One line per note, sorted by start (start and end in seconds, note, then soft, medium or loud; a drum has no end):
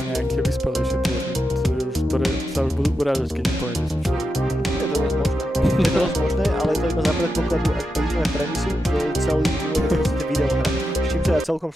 0.00 0.16 G4 loud
0.00 closed hi-hat soft
0.15 0.28 C2 medium
0.15 0.47 A#4 loud
0.15 closed hi-hat medium
0.30 0.43 C2 medium
0.30 closed hi-hat soft
0.45 0.58 C2 loud
0.45 0.74 C5 loud
0.45 kick loud
0.45 closed hi-hat medium
0.60 closed hi-hat soft
0.75 0.88 C2 medium
0.75 1.31 C5 loud
0.75 closed hi-hat loud
0.90 1.03 C2 medium
0.90 closed hi-hat soft
1.05 1.18 C2 loud
1.05 kick loud
1.05 snare loud
1.05 closed hi-hat medium
1.20 closed hi-hat soft
1.35 1.48 C2 medium
1.35 1.67 A#4 loud
1.35 closed hi-hat medium
1.50 1.63 C2 medium
1.50 closed hi-hat soft
1.65 1.78 D#2 loud
1.65 1.97 G4 loud
1.65 kick loud
1.65 closed hi-hat medium
1.80 closed hi-hat soft
1.95 2.08 D#2 loud
1.95 2.85 D#4 medium
1.95 closed hi-hat medium
2.10 2.23 D#2 medium
2.10 closed hi-hat soft
2.25 2.38 A#1 loud
2.25 kick loud
2.25 snare loud
2.25 closed hi-hat medium
2.40 closed hi-hat soft
2.55 2.68 D#2 medium
2.55 closed hi-hat medium
2.70 2.83 D#2 medium
2.70 closed hi-hat soft
2.85 2.98 D#2 loud
2.85 kick loud
2.85 closed hi-hat medium
3.00 closed hi-hat soft
3.15 3.28 D#2 medium
3.15 closed hi-hat medium
3.30 3.43 D#2 medium
3.30 closed hi-hat soft
3.45 3.58 C2 loud
3.45 kick loud
3.45 snare loud
3.45 closed hi-hat medium
3.60 closed hi-hat soft
3.75 3.88 D#2 loud
3.75 closed hi-hat medium
3.90 4.03 D#2 medium
3.90 closed hi-hat soft
4.05 4.18 C2 loud
4.05 4.32 C4 medium
4.05 4.32 D#4 medium
4.05 4.37 F4 loud
4.05 4.32 G4 loud
4.05 kick loud
4.05 closed hi-hat medium
4.20 closed hi-hat soft
4.35 4.48 C2 loud
4.35 4.51 C4 medium
4.35 4.51 D#4 medium
4.35 4.51 G4 medium
4.35 4.97 G4 loud
4.35 closed hi-hat medium
4.50 4.63 C2 medium
4.50 closed hi-hat soft
4.65 4.78 G1 loud
4.65 4.91 C4 medium
4.65 4.91 D#4 medium
4.65 4.91 G4 loud
4.65 kick loud
4.65 snare loud
4.65 closed hi-hat medium
4.80 closed hi-hat soft
4.95 5.08 C2 medium
4.95 5.07 C4 medium
4.95 5.07 D#4 medium
4.95 5.06 F4 loud
4.95 5.27 A#4 loud
4.95 closed hi-hat medium
5.10 5.23 C2 medium
5.10 5.22 C4 medium
5.10 5.22 D#4 medium
5.10 5.21 G4 medium
5.10 closed hi-hat soft
5.25 5.38 C2 loud
5.25 5.52 C4 medium
5.25 5.52 D#4 medium
5.25 5.52 G4 medium
5.25 5.55 C5 loud
5.25 kick loud
5.25 closed hi-hat medium
5.40 closed hi-hat soft
5.55 5.68 C2 medium
5.55 5.81 C4 medium
5.55 5.81 D#4 medium
5.55 5.81 G4 loud
5.55 6.17 C5 loud
5.55 closed hi-hat medium
5.70 5.83 C2 medium
5.70 closed hi-hat soft
5.85 5.98 C2 loud
5.85 6.11 C4 medium
5.85 6.11 D#4 medium
5.85 6.11 G4 loud
5.85 kick loud
5.85 snare loud
5.85 closed hi-hat medium
6.00 closed hi-hat soft
6.15 6.28 C2 medium
6.15 6.31 C4 loud
6.15 6.31 D#4 medium
6.15 6.31 G4 loud
6.15 6.47 A#4 loud
6.15 closed hi-hat medium
6.30 6.43 C2 medium
6.30 closed hi-hat soft
6.45 6.58 A#1 loud
6.45 6.71 A#3 medium
6.45 6.71 D4 medium
6.45 6.71 G#4 loud
6.45 6.77 G#4 loud
6.45 kick loud
6.45 closed hi-hat medium
6.60 closed hi-hat soft
6.75 6.88 A#1 medium
6.75 6.91 A#3 medium
6.75 6.91 D4 medium
6.75 7.65 F4 medium
6.75 6.91 G#4 medium
6.75 closed hi-hat medium
6.90 7.03 A#1 medium
6.90 closed hi-hat soft
7.05 7.18 F2 loud
7.05 7.31 A#3 medium
7.05 7.31 D4 medium
7.05 7.31 G#4 loud
7.05 kick loud
7.05 snare loud
7.05 closed hi-hat medium
7.20 closed hi-hat soft
7.35 7.48 A#1 medium
7.35 7.46 A#3 medium
7.35 7.46 D4 medium
7.35 7.46 G4 loud
7.35 closed hi-hat medium
7.50 7.63 A#1 medium
7.50 7.61 A#3 medium
7.50 7.61 D4 medium
7.50 7.61 G#4 loud
7.50 closed hi-hat soft
7.65 7.78 A#1 loud
7.65 7.91 A#3 medium
7.65 7.91 D4 medium
7.65 7.91 G#4 medium
7.65 kick loud
7.65 closed hi-hat medium
7.80 closed hi-hat soft
7.95 8.08 A#1 medium
7.95 8.21 A#3 medium
7.95 8.21 D4 medium
7.95 8.21 G#4 loud
7.95 closed hi-hat medium
8.10 8.23 A#1 medium
8.10 closed hi-hat soft
8.25 8.38 A#1 loud
8.25 8.51 A#3 medium
8.25 8.51 D4 medium
8.25 8.51 G#4 loud
8.25 kick loud
8.25 snare loud
8.25 closed hi-hat medium
8.40 closed hi-hat soft
8.55 8.68 A#1 medium
8.55 8.71 A#3 medium
8.55 8.71 D4 medium
8.55 8.71 G#4 loud
8.55 closed hi-hat medium
8.70 8.83 A#1 medium
8.70 closed hi-hat soft
8.85 8.98 C2 loud
8.85 9.12 C4 medium
8.85 9.11 D#4 medium
8.85 9.17 F4 loud
8.85 9.11 G4 loud
8.85 kick loud
8.85 closed hi-hat medium
9.00 closed hi-hat soft
9.15 9.28 C2 medium
9.15 9.31 C4 medium
9.15 9.31 D#4 medium
9.15 9.31 G4 medium
9.15 9.77 G4 loud
9.15 closed hi-hat medium
9.30 9.43 C2 medium
9.30 closed hi-hat soft
9.45 9.58 G1 loud
9.45 9.72 C4 medium
9.45 9.72 D#4 medium
9.45 9.72 G4 loud
9.45 kick loud
9.45 snare loud
9.45 closed hi-hat medium
9.60 closed hi-hat soft
9.75 9.88 C2 medium
9.75 9.87 C4 medium
9.75 9.87 D#4 medium
9.75 9.87 F4 loud
9.75 10.07 A#4 loud
9.75 closed hi-hat medium
9.90 10.03 C2 medium
9.90 10.02 C4 medium
9.90 10.02 D#4 medium
9.90 10.02 G4 medium
9.90 closed hi-hat soft
10.05 10.18 C2 loud
10.05 10.32 C4 medium
10.05 10.32 D#4 medium
10.05 10.32 G4 medium
10.05 10.67 C5 loud
10.05 kick loud
10.05 closed hi-hat medium
10.20 closed hi-hat soft
10.35 10.48 C2 medium
10.35 10.62 C4 medium
10.35 10.62 D#4 medium
10.35 10.62 G4 loud
10.35 closed hi-hat medium
10.50 10.63 C2 medium
10.50 closed hi-hat soft
10.65 10.78 C2 loud
10.65 10.92 C4 medium
10.65 10.92 D#4 medium
10.65 10.92 G4 loud
10.65 10.97 G4 loud
10.65 kick loud
10.65 snare loud
10.65 closed hi-hat medium
10.80 closed hi-hat soft
10.95 11.08 C2 medium
10.95 11.11 C4 loud
10.95 11.11 D#4 medium
10.95 11.11 G4 loud
10.95 11.44 C5 loud
10.95 closed hi-hat medium
11.10 11.23 C2 medium
11.10 closed hi-hat soft
11.25 11.38 D#2 loud
11.25 11.44 C4 medium
11.25 11.44 D#4 medium
11.25 11.44 G4 loud
11.25 kick loud
11.25 closed hi-hat medium
11.40 closed hi-hat soft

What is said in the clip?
nejaké vyspelejšie tvory, ktoré, už, ktoré sa už budú urážať, keď im povie, že sú človek. Mm, Je to dosť možné. Je to dosť možné, ale je to iba za predpokladu, ak príjmeme premisu, že celý život je v podstate videohra. S čím sa ja celkom